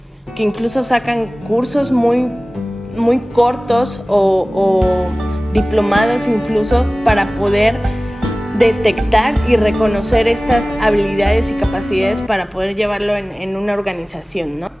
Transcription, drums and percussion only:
4.81 kick loud
4.81 crash medium
5.20 closed hi-hat medium
5.58 kick medium
5.58 closed hi-hat medium
5.95 snare loud
5.95 closed hi-hat medium
6.33 closed hi-hat medium
6.71 closed hi-hat medium
7.09 kick loud
7.09 closed hi-hat medium
7.47 closed hi-hat medium
7.85 kick medium
7.85 closed hi-hat medium
8.23 snare loud
8.23 closed hi-hat medium
8.61 closed hi-hat medium
8.99 closed hi-hat medium
9.37 kick loud
9.37 closed hi-hat medium
9.75 closed hi-hat medium
10.13 kick medium
10.13 closed hi-hat medium
10.50 snare loud
10.50 closed hi-hat medium
10.88 closed hi-hat medium
11.26 closed hi-hat medium
11.64 kick loud
11.64 closed hi-hat medium
12.02 closed hi-hat medium

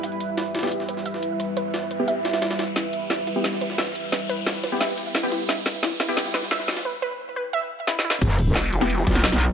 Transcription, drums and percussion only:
0.03 closed hi-hat medium
0.12 closed hi-hat soft
0.20 closed hi-hat medium
0.37 snare loud
0.37 closed hi-hat medium
0.46 closed hi-hat soft
0.55 snare medium
0.55 closed hi-hat medium
0.59 snare medium
0.59 closed hi-hat medium
0.63 snare medium
0.63 closed hi-hat medium
0.67 snare medium
0.67 closed hi-hat medium
0.72 closed hi-hat medium
0.80 snare soft
0.89 closed hi-hat medium
0.97 snare soft
1.06 closed hi-hat medium
1.14 snare soft
1.23 closed hi-hat medium
1.40 closed hi-hat medium
1.57 closed hi-hat medium
1.74 snare loud
1.74 closed hi-hat medium
1.91 closed hi-hat medium
2.08 closed hi-hat medium
2.25 snare loud
2.25 closed hi-hat medium
2.33 snare loud
2.33 closed hi-hat medium
2.42 snare loud
2.42 closed hi-hat medium
2.51 snare loud
2.51 closed hi-hat medium
2.59 snare loud
2.59 closed hi-hat medium
2.68 closed hi-hat soft
2.76 snare medium
2.76 closed hi-hat medium
2.85 closed hi-hat soft
2.93 closed hi-hat medium
3.10 snare soft
3.10 snare loud
3.10 closed hi-hat medium
3.19 closed hi-hat soft
3.27 closed hi-hat medium
3.44 snare medium
3.44 closed hi-hat medium
3.53 snare soft
3.61 closed hi-hat medium
3.70 snare medium
3.78 snare medium
3.78 snare loud
3.78 closed hi-hat medium
3.87 snare soft
3.95 closed hi-hat medium
4.12 snare medium
4.12 closed hi-hat medium
4.29 closed hi-hat medium
4.47 snare medium
4.47 snare loud
4.47 closed hi-hat medium
4.64 snare medium
4.64 closed hi-hat medium
4.81 snare medium
4.81 closed hi-hat medium
4.81 open hi-hat medium
4.98 closed hi-hat medium
5.06 closed hi-hat soft
5.15 snare medium
5.15 closed hi-hat medium
5.32 closed hi-hat medium
5.40 closed hi-hat soft
5.49 snare medium
5.49 closed hi-hat loud
5.49 closed hi-hat medium
5.57 closed hi-hat soft
5.66 snare medium
5.66 closed hi-hat medium
5.83 snare medium
5.83 snare loud
5.83 closed hi-hat medium
5.91 closed hi-hat soft
6.00 snare medium
6.00 closed hi-hat medium
6.17 snare medium
6.17 closed hi-hat medium
6.25 snare soft
6.34 snare medium
6.34 closed hi-hat medium
6.43 snare medium
6.51 snare loud
6.51 snare medium
6.51 closed hi-hat medium
6.60 snare soft
6.68 snare medium
6.68 closed hi-hat medium
6.72 snare medium
6.72 closed hi-hat medium
6.77 snare loud
6.77 closed hi-hat medium
7.87 snare medium
7.99 snare medium
8.10 snare loud
8.22 kick loud
8.22 closed hi-hat medium
8.22 closed hi-hat loud
8.22 crash loud
8.30 closed hi-hat soft
8.39 closed hi-hat medium
8.56 snare loud
8.56 closed hi-hat medium
8.64 closed hi-hat soft
8.73 closed hi-hat medium
8.81 snare soft
8.90 closed hi-hat medium
8.98 snare soft
9.07 kick loud
9.07 snare medium
9.07 closed hi-hat medium
9.11 snare medium
9.11 closed hi-hat medium
9.15 snare medium
9.15 snare soft
9.15 closed hi-hat medium
9.20 snare medium
9.20 closed hi-hat medium
9.24 snare loud
9.24 closed hi-hat loud
9.24 closed hi-hat medium
9.32 snare soft
9.41 closed hi-hat medium

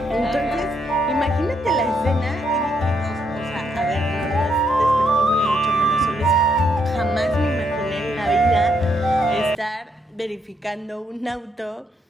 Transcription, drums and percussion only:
0.12 tabla na medium
0.51 tabla na medium
0.89 tabla na medium
1.08 tabla na medium
1.27 tabla na loud
1.27 tabla ge medium
1.66 tabla na medium
1.85 tabla na medium
2.05 tabla na medium
2.05 tabla ge medium
2.43 tabla na medium
2.62 tabla na medium
2.81 tabla na loud
2.81 tabla ge medium
3.19 tabla na medium
3.56 tabla te medium
3.66 tabla te medium
3.76 tabla ke medium
3.85 tabla te medium
3.95 tabla tin medium
3.95 tabla ge medium
4.14 tabla na medium
4.23 tabla ke medium
4.32 tabla tin medium
4.32 tabla ge medium
4.70 tabla na medium
5.09 tabla na medium
5.46 tabla na medium
5.83 tabla te medium
5.93 tabla te medium
6.01 tabla ke medium
6.11 tabla te medium
6.21 tabla tin medium
6.21 tabla ge medium
6.40 tabla na medium
6.59 tabla na medium
6.59 tabla ge medium
6.78 tabla ge soft
6.97 tabla na medium
6.97 tabla ge medium
7.34 tabla na loud
7.34 tabla ge loud
7.71 tabla na medium
8.08 tabla te medium
8.18 tabla te medium
8.27 tabla ke medium
8.35 tabla te medium
8.45 tabla tin medium
8.45 tabla ge medium
8.81 tabla tin medium
8.81 tabla ge medium
9.19 tabla na medium
9.37 tabla na medium

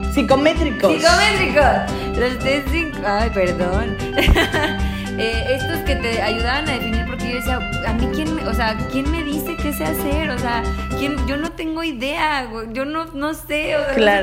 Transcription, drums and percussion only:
0.03 kick medium
0.03 maracas medium
0.17 cross-stick medium
0.30 closed hi-hat soft
0.30 low conga medium
0.30 maracas medium
0.45 maracas soft
0.56 kick medium
0.56 cross-stick medium
0.56 maracas medium
0.82 closed hi-hat medium
0.82 high conga medium
0.82 maracas medium
1.08 kick medium
1.08 cross-stick medium
1.08 maracas medium
1.35 closed hi-hat medium
1.35 low conga medium
1.35 maracas medium
1.49 cross-stick medium
1.49 high conga medium
1.49 maracas soft
1.61 kick medium
1.61 low conga medium
1.61 maracas medium
1.76 high conga medium
1.88 cross-stick medium
1.88 closed hi-hat medium
1.88 low conga medium
1.88 maracas medium
2.14 kick medium
2.14 maracas medium
2.28 cross-stick medium
2.40 closed hi-hat soft
2.40 low conga medium
2.40 maracas medium
2.55 maracas soft
2.67 kick medium
2.67 cross-stick medium
2.67 maracas medium
2.93 closed hi-hat soft
2.93 high conga medium
3.20 kick medium
3.20 cross-stick medium
3.20 maracas medium
3.47 closed hi-hat soft
3.47 low conga medium
3.47 maracas medium
3.60 cross-stick medium
3.60 high conga medium
3.60 maracas soft
3.73 kick medium
3.73 low conga medium
3.73 maracas medium
3.88 high conga medium
3.99 cross-stick medium
3.99 closed hi-hat soft
3.99 low conga medium
3.99 maracas medium
4.14 maracas soft
4.26 kick medium
4.26 maracas medium
4.41 cross-stick medium
4.52 closed hi-hat soft
4.52 low conga medium
4.52 maracas medium
4.67 maracas soft
4.79 kick medium
4.79 cross-stick medium
4.79 maracas medium
5.06 closed hi-hat medium
5.06 maracas medium
5.33 kick medium
5.33 cross-stick medium
5.33 maracas medium
5.59 closed hi-hat soft
5.59 low conga medium
5.59 maracas medium
5.73 cross-stick medium
5.73 high conga medium
5.73 maracas soft
5.86 kick medium
5.86 maracas medium
6.01 high conga medium
6.12 cross-stick medium
6.12 closed hi-hat medium
6.12 high conga medium
6.12 maracas medium
6.27 maracas soft
6.39 kick medium
6.39 maracas medium
6.54 cross-stick medium
6.66 closed hi-hat soft
6.66 low conga medium
6.66 maracas loud
6.81 maracas soft
6.93 kick medium
6.93 cross-stick medium
6.93 maracas medium
7.20 closed hi-hat soft
7.20 high conga medium
7.20 maracas medium
7.34 high conga soft
7.45 kick medium
7.45 cross-stick medium
7.45 high conga medium
7.45 maracas medium
7.60 high conga medium
7.72 closed hi-hat soft
7.72 low conga medium
7.72 maracas medium
7.86 kick medium
7.86 cross-stick medium
7.86 low conga medium
7.86 maracas soft
7.99 kick medium
7.99 low conga medium
7.99 maracas medium
8.13 high conga medium
8.25 cross-stick medium
8.25 closed hi-hat soft
8.25 low conga medium
8.25 maracas medium
8.41 maracas soft
8.52 kick medium
8.52 maracas medium
8.67 cross-stick medium
8.78 closed hi-hat soft
8.78 low conga medium
8.94 maracas soft
9.06 kick medium
9.06 cross-stick medium
9.06 maracas medium
9.31 closed hi-hat medium
9.31 high conga medium
9.31 maracas medium
9.59 kick medium
9.59 cross-stick medium
9.59 maracas medium
9.85 closed hi-hat medium
9.85 low conga medium
9.85 maracas loud
9.99 cross-stick medium
9.99 high conga medium
9.99 maracas soft
10.11 kick medium
10.11 low conga medium
10.11 maracas medium
10.25 high conga medium
10.37 cross-stick medium
10.37 closed hi-hat medium
10.37 low conga medium
10.37 maracas loud
10.53 maracas soft
10.64 kick medium
10.64 maracas medium
10.78 cross-stick medium
10.90 closed hi-hat soft
10.90 low conga medium
10.90 maracas medium
11.05 maracas soft
11.17 kick medium
11.17 cross-stick medium
11.17 maracas medium
11.44 closed hi-hat medium
11.44 high conga medium
11.44 maracas medium

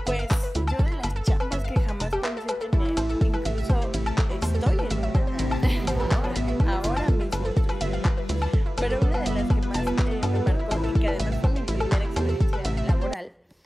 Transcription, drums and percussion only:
0.07 open hi-hat loud
0.07 shaker medium
0.19 shaker soft
0.31 kick loud
0.31 clap loud
0.31 low woodblock medium
0.31 shaker soft
0.43 shaker soft
0.55 open hi-hat loud
0.55 shaker medium
0.67 low woodblock medium
0.67 shaker soft
0.79 kick loud
0.79 shaker soft
0.92 shaker soft
1.03 open hi-hat loud
1.03 low woodblock medium
1.03 shaker medium
1.16 shaker soft
1.28 kick loud
1.28 shaker soft
1.40 low woodblock medium
1.40 shaker soft
1.52 open hi-hat loud
1.52 shaker medium
1.64 shaker soft
1.76 kick loud
1.76 low woodblock medium
1.76 shaker soft
1.88 open hi-hat medium
1.88 shaker soft
2.00 open hi-hat loud
2.00 shaker medium
2.13 low woodblock medium
2.13 shaker soft
2.24 clap loud
2.24 shaker soft
2.37 shaker soft
2.49 open hi-hat loud
2.49 low woodblock soft
2.49 shaker medium
2.61 shaker soft
2.73 kick loud
2.73 ride medium
2.73 shaker soft
2.85 shaker soft
2.97 open hi-hat loud
2.97 ride medium
2.97 low woodblock medium
2.97 shaker medium
3.09 shaker soft
3.21 kick loud
3.21 ride medium
3.21 shaker soft
3.34 low woodblock medium
3.34 shaker soft
3.45 open hi-hat loud
3.45 ride medium
3.45 shaker medium
3.58 shaker soft
3.70 kick loud
3.70 ride medium
3.70 low woodblock medium
3.70 shaker soft
3.82 open hi-hat medium
3.82 shaker soft
3.94 open hi-hat loud
3.94 ride medium
3.94 shaker medium
4.06 low woodblock soft
4.06 shaker soft
4.18 kick loud
4.18 clap loud
4.18 ride medium
4.18 shaker soft
4.30 shaker soft
4.42 open hi-hat loud
4.42 ride medium
4.42 low woodblock soft
4.42 shaker medium
4.55 shaker soft
4.66 kick loud
4.66 ride soft
4.66 shaker soft
4.79 low woodblock medium
4.79 shaker soft
4.91 open hi-hat loud
4.91 ride medium
4.91 shaker medium
5.03 shaker soft
5.15 kick loud
5.15 ride soft
5.15 low woodblock soft
5.15 shaker soft
5.27 shaker soft
5.39 open hi-hat loud
5.39 ride medium
5.39 shaker medium
5.51 low woodblock medium
5.51 shaker soft
5.63 kick loud
5.63 ride medium
5.63 shaker soft
5.75 shaker soft
5.87 open hi-hat loud
5.87 ride medium
5.87 low woodblock medium
5.87 shaker medium
6.00 shaker soft
6.11 kick loud
6.11 clap loud
6.11 ride soft
6.11 shaker soft
6.24 low woodblock medium
6.24 shaker soft
6.36 open hi-hat loud
6.36 ride medium
6.36 shaker medium
6.48 shaker soft
6.60 kick loud
6.60 ride soft
6.60 low woodblock soft
6.60 shaker soft
6.72 shaker soft
6.84 open hi-hat loud
6.84 ride medium
6.84 shaker medium
6.96 low woodblock medium
6.96 shaker soft
7.08 kick loud
7.08 ride medium
7.08 shaker soft
7.21 shaker soft
7.32 open hi-hat loud
7.32 ride medium
7.32 low woodblock medium
7.32 shaker medium
7.45 shaker soft
7.57 kick loud
7.57 ride soft
7.57 shaker soft
7.69 open hi-hat medium
7.69 low woodblock medium
7.69 shaker soft
7.81 open hi-hat loud
7.81 ride medium
7.81 shaker medium
7.93 shaker soft
8.05 kick loud
8.05 clap loud
8.05 ride medium
8.05 low woodblock medium
8.05 shaker soft
8.17 shaker soft
8.29 open hi-hat loud
8.29 ride medium
8.29 shaker medium
8.42 low woodblock medium
8.42 shaker soft
8.53 kick loud
8.53 ride soft
8.53 shaker soft
8.66 shaker soft
8.78 open hi-hat loud
8.78 ride medium
8.78 low woodblock medium
8.78 shaker medium
8.90 shaker soft
9.02 kick loud
9.02 ride soft
9.02 shaker soft
9.14 low woodblock medium
9.14 shaker soft
9.26 open hi-hat loud
9.26 ride medium
9.26 shaker medium
9.38 shaker soft
9.50 kick loud
9.50 ride medium
9.50 low woodblock medium
9.50 shaker soft
9.63 open hi-hat medium
9.63 shaker soft
9.74 open hi-hat loud
9.74 ride medium
9.74 shaker medium
9.87 low woodblock medium
9.87 shaker soft
9.99 kick loud
9.99 clap loud
9.99 ride medium
9.99 shaker soft
10.11 shaker soft
10.23 open hi-hat loud
10.23 ride medium
10.23 low woodblock medium
10.23 shaker medium
10.35 shaker soft
10.47 kick loud
10.47 ride medium
10.47 shaker soft
10.59 shaker soft
10.71 open hi-hat loud
10.71 ride medium
10.71 low woodblock medium
10.71 shaker medium
10.84 shaker soft
10.95 kick loud
10.95 ride soft
10.95 shaker soft
11.08 low woodblock medium
11.08 shaker soft
11.20 open hi-hat loud
11.20 ride medium
11.20 shaker medium
11.32 shaker soft
11.44 kick loud
11.44 ride medium
11.44 low woodblock medium
11.44 shaker soft
11.56 open hi-hat medium
11.56 shaker soft
11.68 open hi-hat loud
11.68 ride medium
11.68 shaker medium
11.80 low woodblock medium
11.80 shaker soft
11.92 kick loud
11.92 clap loud
11.92 ride medium
11.92 shaker soft
12.05 shaker soft
12.16 open hi-hat loud
12.16 ride medium
12.16 low woodblock medium
12.16 shaker medium
12.29 shaker soft
12.40 kick loud
12.40 ride medium
12.40 shaker soft
12.53 low woodblock medium
12.53 shaker soft
12.65 open hi-hat loud
12.65 ride medium
12.65 shaker medium
12.77 shaker soft
12.89 kick loud
12.89 ride medium
12.89 low woodblock medium
12.89 shaker soft
13.01 shaker soft

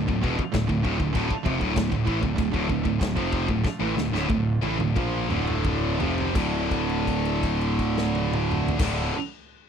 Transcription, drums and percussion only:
0.08 kick medium
0.24 kick medium
0.39 kick medium
0.53 kick loud
0.53 snare loud
0.53 china medium
0.69 kick medium
0.85 kick medium
1.00 kick medium
1.15 kick medium
1.15 china medium
1.30 kick medium
1.46 kick loud
1.61 kick medium
1.76 kick medium
1.76 snare loud
1.76 china medium
1.92 kick medium
2.07 kick medium
2.23 kick medium
2.38 kick loud
2.38 china medium
2.54 kick medium
2.69 kick medium
2.85 kick medium
3.01 kick loud
3.01 snare loud
3.01 china medium
3.17 kick medium
3.33 kick medium
3.48 kick medium
3.64 kick loud
3.64 snare medium
3.98 snare medium
4.15 snare medium
4.30 kick medium
4.30 high tom medium
4.63 high tom medium
4.80 mid tom medium
4.96 kick medium
4.96 mid tom loud
5.30 mid tom medium
5.47 mid tom medium
5.65 kick medium
5.65 mid tom loud
6.00 floor tom loud
6.18 floor tom medium
6.35 kick loud
6.35 crash medium
6.71 kick medium
6.71 crash medium
6.89 crash soft
7.07 kick medium
7.07 crash medium
7.25 crash medium
7.43 kick medium
7.43 crash medium
7.61 crash soft
7.79 kick medium
7.79 crash medium
7.98 snare loud
8.15 high tom medium
8.33 mid tom loud
8.51 mid tom loud
8.68 floor tom loud
8.79 kick loud
8.79 snare loud
8.79 crash loud

